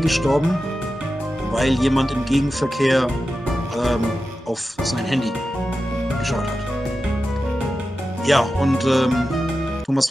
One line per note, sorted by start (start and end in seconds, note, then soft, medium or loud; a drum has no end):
0.00 0.19 E3 medium
0.00 0.19 E4 medium
0.00 0.19 E5 medium
0.05 0.95 A1 medium
0.05 0.25 C5 medium
0.05 0.24 C6 medium
0.05 high bongo soft
0.05 low bongo medium
0.05 high conga medium
0.05 high timbale medium
0.05 low timbale medium
0.05 short guiro medium
0.05 claves medium
0.05 maracas medium
0.24 0.56 D#3 medium
0.24 0.56 D#4 medium
0.24 0.56 D#5 medium
0.24 0.36 E5 medium
0.24 0.32 E6 medium
0.24 high bongo soft
0.24 high conga medium
0.24 high timbale medium
0.24 short guiro medium
0.24 maracas soft
0.43 0.99 D#5 loud
0.43 0.97 D#6 medium
0.43 high bongo medium
0.43 high conga soft
0.43 high timbale medium
0.43 long guiro medium
0.43 claves medium
0.43 maracas medium
0.63 0.94 G3 medium
0.63 0.94 G4 medium
0.63 0.94 A4 medium
0.63 high bongo soft
0.63 high conga soft
0.63 maracas soft
0.82 high bongo medium
0.82 high conga medium
0.82 high timbale medium
0.82 low timbale soft
0.82 short guiro medium
0.82 maracas medium
1.00 1.36 G#1 medium
1.00 1.32 D#3 medium
1.00 1.32 D#4 medium
1.00 1.10 D5 medium
1.00 1.32 D#5 medium
1.00 1.08 D6 medium
1.00 high bongo soft
1.00 high timbale medium
1.00 short guiro medium
1.00 claves medium
1.00 maracas soft
1.20 1.56 C5 medium
1.20 1.56 C6 medium
1.20 high bongo medium
1.20 high conga soft
1.20 long guiro medium
1.20 maracas medium
1.38 1.56 G#1 medium
1.38 1.55 F#3 medium
1.38 1.55 F#4 medium
1.38 1.55 G#4 medium
1.38 high conga soft
1.38 high timbale medium
1.38 maracas soft
1.57 2.46 G1 medium
1.57 1.89 F#3 medium
1.57 1.90 F#4 medium
1.57 1.90 G#4 medium
1.57 1.68 A#4 medium
1.57 1.65 A#5 medium
1.57 high bongo soft
1.57 low bongo medium
1.57 high conga medium
1.57 high timbale medium
1.57 low timbale medium
1.57 short guiro medium
1.57 claves medium
1.57 maracas medium
1.76 2.23 D5 medium
1.76 2.22 D6 medium
1.76 high bongo soft
1.76 short guiro medium
1.76 maracas soft
1.95 2.11 F3 medium
1.95 2.11 F4 medium
1.95 2.12 F5 medium
1.95 high bongo medium
1.95 high conga soft
1.95 long guiro medium
1.95 maracas medium
2.15 2.46 A#3 medium
2.15 2.46 A#4 medium
2.15 2.46 D5 medium
2.15 high bongo soft
2.15 high conga soft
2.15 high timbale medium
2.15 maracas soft
2.33 high bongo medium
2.33 high conga medium
2.33 high timbale medium
2.33 low timbale medium
2.33 short guiro medium
2.33 claves medium
2.33 maracas medium
2.52 3.05 D2 medium
2.52 2.84 A#3 medium
2.52 2.84 A#4 medium
2.52 3.06 C5 medium
2.52 2.84 D5 medium
2.52 3.05 C6 medium
2.52 high bongo soft
2.52 high conga soft
2.52 short guiro medium
2.52 maracas soft
2.71 high bongo medium
2.71 high conga soft
2.71 high timbale medium
2.71 long guiro medium
2.71 maracas medium
2.90 3.21 F3 medium
2.90 3.21 F4 medium
2.90 3.21 F5 medium
2.90 high conga soft
2.90 maracas soft
3.09 3.44 A#1 medium
3.09 3.20 A#4 medium
3.09 3.16 A#5 medium
3.09 high bongo soft
3.09 low bongo medium
3.09 high conga medium
3.09 high timbale medium
3.09 low timbale medium
3.09 short guiro medium
3.09 claves medium
3.09 maracas medium
3.28 3.43 F3 medium
3.28 3.43 F4 medium
3.28 3.47 D5 medium
3.28 3.44 F5 medium
3.28 3.46 D6 medium
3.28 high bongo soft
3.28 high conga medium
3.28 high timbale medium
3.28 short guiro medium
3.28 maracas soft
3.46 3.61 A#1 medium
3.46 3.58 F4 medium
3.46 3.58 G#4 medium
3.46 3.58 A#4 medium
3.46 3.57 D5 medium
3.46 3.59 D6 medium
3.46 low bongo loud
3.46 low conga medium
3.46 high timbale medium
3.46 long guiro loud
3.46 claves medium
3.46 maracas medium
3.84 3.98 A#1 medium
3.84 3.96 F4 medium
3.84 3.96 G#4 medium
3.84 3.96 A#4 medium
3.84 3.94 D5 medium
3.84 3.97 D6 medium
3.84 low bongo medium
3.84 low conga medium
3.84 high timbale medium
3.84 long guiro medium
3.84 claves medium
3.84 maracas medium
4.03 4.17 A#1 medium
4.03 4.15 F4 medium
4.03 4.15 G#4 medium
4.03 4.15 A#4 medium
4.03 4.13 D5 medium
4.03 4.16 D6 loud
4.03 low bongo medium
4.03 low conga medium
4.03 high timbale medium
4.03 long guiro loud
4.03 claves medium
4.03 maracas medium
4.78 4.93 A#1 medium
4.78 4.90 F4 medium
4.78 4.90 G#4 medium
4.78 4.90 A#4 medium
4.78 4.88 D5 medium
4.78 4.91 D6 medium
4.78 low bongo loud
4.78 low conga medium
4.78 high timbale loud
4.78 long guiro medium
4.78 claves medium
4.78 maracas medium
4.97 5.13 F#3 medium
4.97 5.13 F#4 medium
4.97 5.13 F#5 medium
4.97 high bongo medium
4.97 high conga soft
4.97 high timbale medium
4.97 long guiro medium
4.97 maracas medium
5.16 5.47 A#3 medium
5.16 5.47 A#4 medium
5.16 5.58 A#4 medium
5.16 5.48 C#5 medium
5.16 5.56 A#5 medium
5.16 high conga soft
5.35 high bongo medium
5.35 high conga medium
5.35 high timbale medium
5.35 low timbale medium
5.35 short guiro medium
5.35 claves medium
5.35 maracas medium
5.53 6.06 A#1 medium
5.53 5.70 F#3 medium
5.53 5.70 F#4 medium
5.53 6.15 C#5 medium
5.53 5.70 F#5 medium
5.53 6.13 C#6 medium
5.53 high bongo soft
5.53 short guiro medium
5.53 maracas soft
5.72 5.88 A#3 medium
5.72 5.88 A#4 medium
5.72 5.88 C#5 medium
5.72 high bongo medium
5.72 high conga soft
5.72 high timbale medium
5.72 long guiro medium
5.72 maracas medium
5.91 6.22 A#3 medium
5.91 6.22 A#4 medium
5.91 6.23 C#5 medium
5.91 high bongo soft
5.91 high conga soft
6.10 6.98 G#1 medium
6.10 6.34 F5 loud
6.10 6.32 F6 medium
6.10 high bongo soft
6.10 low bongo medium
6.10 high conga medium
6.10 high timbale medium
6.10 low timbale medium
6.10 short guiro medium
6.10 claves medium
6.10 maracas medium
6.29 6.60 G#3 medium
6.29 6.60 G#4 medium
6.29 6.60 G#5 medium
6.29 6.70 D#6 medium
6.29 high bongo soft
6.29 high conga medium
6.29 short guiro medium
6.29 maracas soft
6.33 6.71 D#5 medium
6.48 high bongo medium
6.48 high conga soft
6.48 high timbale medium
6.48 long guiro medium
6.48 claves medium
6.48 maracas medium
6.67 6.98 B3 medium
6.67 6.98 B4 medium
6.67 7.25 C#5 medium
6.67 6.98 D#5 medium
6.67 7.24 C#6 medium
6.67 high conga soft
6.67 high timbale medium
6.67 maracas medium
6.85 high bongo medium
6.85 high conga medium
6.85 low timbale medium
6.85 short guiro medium
6.85 maracas medium
7.04 7.57 C#2 medium
7.04 7.35 G#3 medium
7.04 7.36 G#4 medium
7.04 7.36 G#5 medium
7.04 high bongo soft
7.04 high conga soft
7.04 low conga medium
7.04 high timbale medium
7.04 short guiro medium
7.04 claves medium
7.04 maracas soft
7.23 7.42 B4 medium
7.23 7.41 B5 medium
7.23 high bongo medium
7.23 high conga soft
7.23 low conga medium
7.23 long guiro medium
7.23 maracas medium
7.42 7.58 B3 medium
7.42 7.78 A#4 medium
7.42 7.58 B4 medium
7.42 7.58 C#5 medium
7.42 7.78 A#5 medium
7.42 high bongo soft
7.42 high conga soft
7.60 8.49 F#2 medium
7.60 7.92 G#3 medium
7.60 7.92 G#4 medium
7.60 7.92 G#5 medium
7.60 high bongo soft
7.60 low bongo medium
7.60 high conga medium
7.60 high timbale medium
7.60 low timbale medium
7.60 short guiro medium
7.60 claves medium
7.60 maracas medium
7.80 high bongo soft
7.80 high conga soft
7.80 high timbale medium
7.80 short guiro medium
7.80 maracas soft
7.98 8.14 F#3 medium
7.98 8.14 F#4 medium
7.98 8.14 F#5 medium
7.98 high bongo medium
7.98 high conga soft
7.98 high timbale medium
7.98 long guiro medium
7.98 maracas medium
8.17 8.48 A#3 medium
8.17 8.48 A#4 medium
8.17 8.54 A#4 medium
8.17 8.48 C#5 medium
8.17 8.53 A#5 medium
8.17 high conga soft
8.17 maracas medium
8.35 high bongo medium
8.35 high conga medium
8.35 high timbale medium
8.35 low timbale medium
8.35 short guiro medium
8.35 claves medium
8.35 maracas medium
8.54 9.07 F#2 medium
8.54 8.70 F#3 medium
8.54 8.71 F#4 medium
8.54 9.08 C#5 medium
8.54 8.71 F#5 medium
8.54 9.08 C#6 medium
8.54 high bongo soft
8.54 short guiro medium
8.54 maracas soft
8.73 8.90 A#3 medium
8.73 8.90 A#4 medium
8.73 8.90 C#5 medium
8.73 high bongo medium
8.73 high conga soft
8.73 high timbale medium
8.73 long guiro medium
8.73 maracas medium
8.93 9.24 A#3 medium
8.93 9.24 A#4 medium
8.93 9.24 C#5 medium
8.93 high bongo soft
8.93 high conga soft
8.93 maracas medium
9.11 9.84 C#2 medium
9.11 9.22 F5 loud
9.11 9.18 F6 medium
9.11 high bongo soft
9.11 low bongo medium
9.11 high conga medium
9.11 high timbale medium
9.11 low timbale medium
9.11 short guiro medium
9.11 claves medium
9.11 maracas medium
9.30 9.61 E3 medium
9.30 9.61 E4 medium
9.30 9.84 D#5 loud
9.30 9.61 F#5 medium
9.30 9.83 D#6 medium
9.30 high bongo soft
9.30 high conga medium
9.30 short guiro medium
9.30 maracas soft
9.49 high bongo medium
9.49 high conga soft
9.49 high timbale medium
9.49 long guiro medium
9.49 claves medium
9.49 maracas medium
9.67 9.84 G#3 medium
9.67 9.84 G#4 medium
9.67 9.84 B4 medium
9.67 high timbale medium